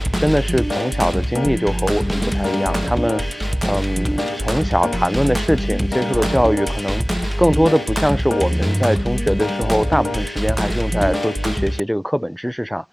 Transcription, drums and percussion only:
0.05 kick, closed hi-hat
0.14 snare, clap, closed hi-hat, ride
0.27 snare, closed hi-hat
0.37 ride
0.48 closed hi-hat
0.57 kick, closed hi-hat, ride
0.70 snare, closed hi-hat
0.80 ride
0.92 closed hi-hat
1.01 snare, clap, closed hi-hat, ride
1.14 kick, closed hi-hat
1.23 kick, ride
1.35 closed hi-hat
1.45 closed hi-hat
1.57 closed hi-hat
1.67 ride
1.79 closed hi-hat
1.88 snare, clap, closed hi-hat, ride
2.00 kick, closed hi-hat
2.10 snare, ride
2.22 snare, closed hi-hat, ride
2.32 kick, closed hi-hat, ride
2.44 snare, closed hi-hat
2.54 ride
2.66 closed hi-hat
2.75 snare, clap, closed hi-hat, ride
2.88 kick, closed hi-hat
2.97 kick, ride
3.09 closed hi-hat
3.19 closed hi-hat, ride
3.31 closed hi-hat, ride
3.40 snare, ride
3.53 kick, closed hi-hat
3.62 snare, clap, closed hi-hat, ride
3.74 snare, closed hi-hat
3.84 ride
3.96 closed hi-hat
4.05 kick, closed hi-hat, ride
4.18 snare, closed hi-hat
4.28 ride
4.40 closed hi-hat
4.48 snare, clap, closed hi-hat, ride
4.61 kick, closed hi-hat
4.71 kick, ride
4.83 closed hi-hat
4.93 closed hi-hat, ride
5.05 closed hi-hat
5.14 snare, ride
5.27 closed hi-hat
5.36 snare, clap, closed hi-hat, ride
5.48 kick, closed hi-hat
5.58 ride
5.70 closed hi-hat
5.79 kick, closed hi-hat, ride
5.92 snare, closed hi-hat
6.02 ride
6.14 closed hi-hat
6.23 snare, clap, closed hi-hat, ride
6.35 kick, closed hi-hat
6.45 kick, ride
6.57 closed hi-hat
6.67 closed hi-hat, ride
6.79 closed hi-hat, ride
6.88 snare, ride
7.00 kick, closed hi-hat
7.09 snare, clap, closed hi-hat, ride
7.22 snare, closed hi-hat
7.31 ride
7.44 closed hi-hat
7.53 kick, closed hi-hat, ride
7.65 snare, closed hi-hat
7.76 ride
7.87 closed hi-hat
7.97 snare, clap, closed hi-hat, ride
8.09 kick, closed hi-hat
8.19 kick, ride
8.31 closed hi-hat
8.40 closed hi-hat, ride
8.53 closed hi-hat
8.62 snare, ride
8.74 closed hi-hat
8.84 snare, clap, closed hi-hat, ride
8.96 kick, closed hi-hat
9.06 ride
9.18 closed hi-hat
9.27 kick, closed hi-hat, ride
9.40 snare, closed hi-hat
9.48 ride
9.61 closed hi-hat
9.70 snare, clap, closed hi-hat, ride
9.83 kick, closed hi-hat
9.92 kick, ride
10.05 closed hi-hat
10.14 closed hi-hat, ride
10.27 closed hi-hat, ride
10.36 snare, ride
10.49 kick, closed hi-hat
10.58 snare, clap, closed hi-hat, ride
10.70 snare, closed hi-hat
10.80 ride
10.92 closed hi-hat
11.01 kick, closed hi-hat, ride
11.14 snare, closed hi-hat
11.23 ride
11.35 closed hi-hat
11.45 snare, clap, closed hi-hat, ride
11.57 kick, closed hi-hat
11.66 kick, ride

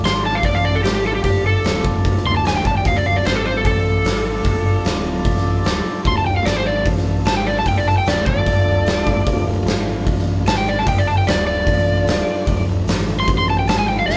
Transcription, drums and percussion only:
0.04 snare, open hi-hat
0.43 kick, open hi-hat
0.84 snare, open hi-hat
1.24 kick, open hi-hat
1.64 snare, open hi-hat
1.85 kick
2.05 kick, open hi-hat
2.17 snare
2.45 snare, open hi-hat
2.65 kick
2.85 kick, open hi-hat
3.25 snare, open hi-hat
3.65 kick, open hi-hat
4.05 snare, open hi-hat
4.44 kick, open hi-hat
4.85 snare, open hi-hat
5.25 kick, open hi-hat
5.37 snare
5.65 snare, open hi-hat
6.05 kick, open hi-hat
6.45 snare, open hi-hat
6.86 kick, open hi-hat
6.98 snare
7.25 snare, open hi-hat
7.66 kick, open hi-hat
8.06 snare, open hi-hat
8.26 kick
8.46 kick, open hi-hat
8.86 snare, open hi-hat
9.07 kick
9.27 kick, open hi-hat
9.67 snare, open hi-hat
10.07 kick, open hi-hat
10.19 snare
10.46 snare, open hi-hat
10.87 kick, open hi-hat
11.27 snare, open hi-hat
11.67 kick, open hi-hat
12.07 snare, open hi-hat
12.47 kick, open hi-hat
12.88 snare, open hi-hat
13.28 kick, open hi-hat
13.68 snare, open hi-hat
14.09 snare

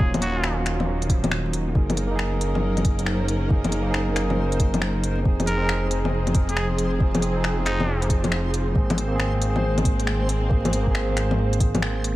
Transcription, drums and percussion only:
0.00 kick
0.14 closed hi-hat, low bongo
0.22 closed hi-hat
0.44 finger snap
0.66 finger snap, closed hi-hat
0.80 low bongo
1.02 closed hi-hat
1.09 kick, closed hi-hat
1.24 closed hi-hat, low bongo
1.32 finger snap
1.53 closed hi-hat
1.75 kick
1.90 closed hi-hat, low bongo
1.97 closed hi-hat
2.19 finger snap
2.41 closed hi-hat
2.55 low bongo
2.77 closed hi-hat, low bongo
2.85 kick, closed hi-hat
2.99 closed hi-hat
3.06 finger snap
3.28 closed hi-hat
3.50 kick
3.64 closed hi-hat, low bongo
3.72 closed hi-hat
3.94 finger snap
4.16 finger snap, closed hi-hat
4.30 low bongo
4.52 closed hi-hat
4.60 kick, closed hi-hat
4.74 closed hi-hat, low bongo
4.82 finger snap
5.04 closed hi-hat
5.25 kick
5.40 closed hi-hat, low bongo
5.47 closed hi-hat
5.69 finger snap
5.91 closed hi-hat
6.05 low bongo
6.27 closed hi-hat, low bongo
6.35 kick, closed hi-hat
6.49 closed hi-hat
6.57 finger snap
6.79 closed hi-hat
7.00 kick
7.15 closed hi-hat, low bongo
7.22 closed hi-hat
7.44 finger snap
7.66 finger snap, closed hi-hat
7.80 low bongo
8.02 closed hi-hat
8.10 kick, closed hi-hat
8.24 closed hi-hat, low bongo
8.32 finger snap
8.54 closed hi-hat
8.75 kick
8.90 closed hi-hat, low bongo
8.98 closed hi-hat
9.20 finger snap
9.42 closed hi-hat
9.56 low bongo
9.78 closed hi-hat, low bongo
9.85 kick, closed hi-hat
10.00 closed hi-hat
10.07 finger snap
10.29 closed hi-hat
10.51 kick
10.65 closed hi-hat, low bongo
10.73 closed hi-hat
10.87 kick
10.95 finger snap
11.17 finger snap, closed hi-hat
11.31 low bongo
11.53 closed hi-hat
11.60 kick, closed hi-hat
11.75 closed hi-hat, low bongo
11.82 finger snap
12.04 closed hi-hat

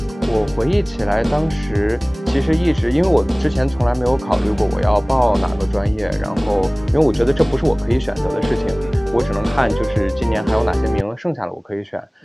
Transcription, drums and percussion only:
0.09 closed hi-hat
0.22 snare, closed hi-hat
0.34 closed hi-hat
0.47 closed hi-hat
0.60 closed hi-hat
0.73 kick, closed hi-hat
0.86 closed hi-hat
0.99 closed hi-hat
1.11 closed hi-hat
1.24 snare, closed hi-hat
1.38 closed hi-hat
1.50 closed hi-hat
1.62 closed hi-hat
1.75 kick, closed hi-hat
1.89 closed hi-hat
2.01 closed hi-hat
2.14 closed hi-hat
2.26 snare, closed hi-hat
2.40 closed hi-hat
2.53 closed hi-hat
2.65 closed hi-hat
2.78 kick, closed hi-hat
2.91 closed hi-hat
3.03 closed hi-hat
3.17 closed hi-hat
3.29 snare, closed hi-hat
3.43 closed hi-hat
3.55 closed hi-hat
3.68 closed hi-hat
3.80 kick, closed hi-hat
3.94 closed hi-hat
4.06 closed hi-hat
4.19 closed hi-hat
4.32 snare, closed hi-hat
4.45 closed hi-hat
4.58 closed hi-hat
4.71 closed hi-hat
4.83 kick, closed hi-hat
4.95 closed hi-hat
5.09 closed hi-hat
5.22 closed hi-hat
5.35 snare, closed hi-hat
5.48 closed hi-hat
5.60 closed hi-hat
5.73 closed hi-hat
5.86 kick, closed hi-hat
5.98 closed hi-hat
6.12 closed hi-hat
6.24 closed hi-hat
6.37 snare, closed hi-hat
6.50 closed hi-hat
6.63 closed hi-hat
6.76 closed hi-hat
6.88 kick, closed hi-hat
7.01 closed hi-hat
7.14 closed hi-hat
7.27 closed hi-hat
7.39 snare, closed hi-hat
7.52 closed hi-hat
7.65 closed hi-hat
7.78 closed hi-hat
7.91 kick, closed hi-hat
8.04 closed hi-hat
8.16 closed hi-hat
8.30 closed hi-hat
8.42 snare, closed hi-hat
8.55 closed hi-hat
8.68 closed hi-hat
8.81 closed hi-hat
8.93 kick, closed hi-hat
9.06 closed hi-hat
9.19 closed hi-hat
9.32 closed hi-hat
9.45 snare, closed hi-hat
9.58 closed hi-hat
9.70 closed hi-hat
9.83 closed hi-hat
9.96 kick, closed hi-hat
10.09 closed hi-hat
10.22 closed hi-hat
10.35 closed hi-hat
10.47 snare, closed hi-hat
10.60 closed hi-hat
10.73 closed hi-hat
10.86 closed hi-hat

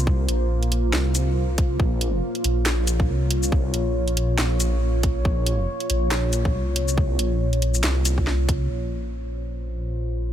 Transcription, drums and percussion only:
0.07 kick
0.29 closed hi-hat
0.63 closed hi-hat
0.72 closed hi-hat
0.93 snare
1.15 closed hi-hat, shaker
1.58 kick, closed hi-hat
1.80 kick
2.01 closed hi-hat
2.35 closed hi-hat
2.44 closed hi-hat
2.66 snare, clap
2.87 closed hi-hat, shaker
3.00 kick
3.31 closed hi-hat
3.43 shaker
3.52 kick
3.74 closed hi-hat
4.08 closed hi-hat
4.17 closed hi-hat
4.38 snare, clap
4.60 closed hi-hat, shaker
5.03 kick, closed hi-hat
5.25 kick
5.46 closed hi-hat
5.80 closed hi-hat
5.90 closed hi-hat
6.11 snare, clap
6.33 closed hi-hat, shaker
6.45 kick
6.76 closed hi-hat
6.88 shaker
6.98 kick
7.19 closed hi-hat
7.53 closed hi-hat
7.62 closed hi-hat
7.74 shaker
7.84 snare, clap
8.05 closed hi-hat, shaker
8.18 kick
8.27 snare
8.49 kick, closed hi-hat

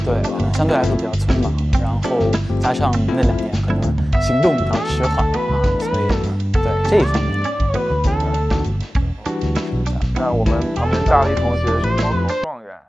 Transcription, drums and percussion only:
0.24 hi-hat pedal, ride
0.39 ride
0.54 hi-hat pedal, ride
0.83 snare, hi-hat pedal, ride
0.99 ride
1.13 hi-hat pedal, ride
1.29 kick, snare
1.42 hi-hat pedal, ride
1.58 ride
1.73 kick, hi-hat pedal, ride
2.03 hi-hat pedal, ride
2.20 snare
2.33 snare, hi-hat pedal, ride
2.63 hi-hat pedal, ride
2.93 hi-hat pedal, ride
3.23 kick, hi-hat pedal, ride
3.38 ride
3.52 snare, hi-hat pedal
3.68 high tom
3.82 hi-hat pedal, mid tom
3.98 floor tom
4.12 kick, ride
4.43 hi-hat pedal, ride
4.58 ride
4.73 snare, ride
5.03 snare, hi-hat pedal, ride
5.19 kick, ride
5.34 ride
5.64 kick, snare, hi-hat pedal, ride
5.80 ride
5.94 ride
6.09 kick, snare
6.23 hi-hat pedal, ride
6.40 ride
6.54 kick, ride
6.84 hi-hat pedal, ride
7.00 snare, ride
7.14 snare, ride
7.44 hi-hat pedal, ride
7.60 kick, ride
7.74 ride
8.04 kick, snare, hi-hat pedal, ride
8.20 ride
8.34 ride
8.50 kick, snare
8.64 hi-hat pedal, ride
8.80 snare, ride
8.95 kick, ride
9.25 hi-hat pedal, ride
9.41 snare, ride
9.55 snare, ride
9.86 hi-hat pedal, ride
10.01 kick, snare, ride
10.16 ride
10.46 kick, snare, hi-hat pedal, ride
10.61 ride
10.76 ride
10.93 snare
11.06 kick, hi-hat pedal, ride
11.22 snare, ride
11.37 ride
11.67 hi-hat pedal, ride
11.83 ride
11.98 snare, ride
12.28 snare, hi-hat pedal, ride

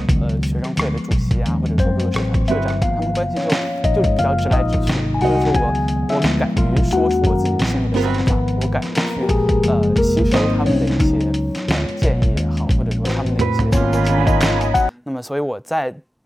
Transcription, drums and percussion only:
0.09 kick, closed hi-hat
0.29 closed hi-hat
0.43 closed hi-hat
0.64 cross-stick, closed hi-hat
0.77 cross-stick, closed hi-hat
0.98 closed hi-hat
1.11 kick, closed hi-hat
1.31 kick, closed hi-hat
1.46 closed hi-hat
1.66 closed hi-hat
1.78 kick, closed hi-hat
2.00 closed hi-hat
2.14 cross-stick, closed hi-hat
2.34 kick, closed hi-hat
2.48 closed hi-hat
2.68 cross-stick, closed hi-hat
2.82 kick, closed hi-hat
3.02 closed hi-hat
3.15 closed hi-hat
3.36 snare, closed hi-hat
3.50 snare, closed hi-hat
3.84 kick, closed hi-hat
4.04 kick, closed hi-hat
4.19 closed hi-hat
4.39 closed hi-hat
4.51 kick, closed hi-hat
4.73 kick, closed hi-hat
4.87 snare, closed hi-hat
5.21 open hi-hat
5.41 snare, closed hi-hat
5.55 kick, closed hi-hat
5.75 closed hi-hat
5.88 closed hi-hat
6.09 snare, closed hi-hat
6.22 snare, closed hi-hat
6.57 kick, closed hi-hat
6.77 kick, closed hi-hat
6.91 closed hi-hat
7.11 closed hi-hat
7.24 kick, closed hi-hat
7.45 closed hi-hat
7.59 snare, closed hi-hat
7.94 open hi-hat
8.14 snare, closed hi-hat
8.27 kick, closed hi-hat
8.48 closed hi-hat
8.61 closed hi-hat
8.82 snare, closed hi-hat
8.95 snare, closed hi-hat
9.29 kick, closed hi-hat
9.49 kick, closed hi-hat
9.64 closed hi-hat
9.83 closed hi-hat
9.96 kick, closed hi-hat
10.17 kick, closed hi-hat
10.31 snare, closed hi-hat
10.66 open hi-hat
10.87 snare, closed hi-hat
11.00 kick, closed hi-hat
11.21 closed hi-hat
11.34 closed hi-hat
11.55 snare, closed hi-hat
11.68 snare, closed hi-hat
11.89 closed hi-hat
12.02 kick, closed hi-hat
12.22 kick, closed hi-hat
12.37 closed hi-hat
12.57 closed hi-hat
12.69 kick, closed hi-hat
12.91 closed hi-hat
13.05 snare, closed hi-hat
13.26 closed hi-hat
13.39 closed hi-hat, mid tom
13.59 closed hi-hat, floor tom
13.72 kick, closed hi-hat, shaker
13.93 closed hi-hat, shaker
14.06 closed hi-hat, shaker
14.27 kick, closed hi-hat, shaker
14.41 finger snap, snare, closed hi-hat, shaker
14.61 closed hi-hat, shaker
14.75 kick, closed hi-hat, shaker

